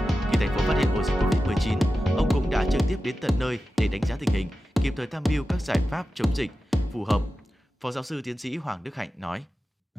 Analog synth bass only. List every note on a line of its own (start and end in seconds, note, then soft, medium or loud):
0.09 0.18 F#2 loud
0.22 0.30 F#1 medium
0.47 0.55 F#1 medium
0.58 0.67 F#1 loud
0.71 0.79 F#1 medium
0.96 1.04 F#1 medium
1.08 1.17 F#1 loud
1.21 1.29 F#1 medium
1.45 1.53 F#2 medium
1.57 1.66 F#1 loud
1.70 1.78 F#2 loud
1.94 2.02 F#1 medium
2.06 2.15 F#2 loud
2.19 2.27 F#1 medium
2.43 2.52 F#1 medium
2.55 2.64 F#1 loud
2.68 2.76 F#1 medium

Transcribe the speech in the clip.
Khi thành phố phát hiện ổ dịch COVID-19, ông cũng đã trực tiếp đến tận nơi để đánh giá tình hình, kịp thời tham mưu các giải pháp chống dịch phù hợp. Phó giáo sư tiến sĩ Hoàng Đức Hạnh nói: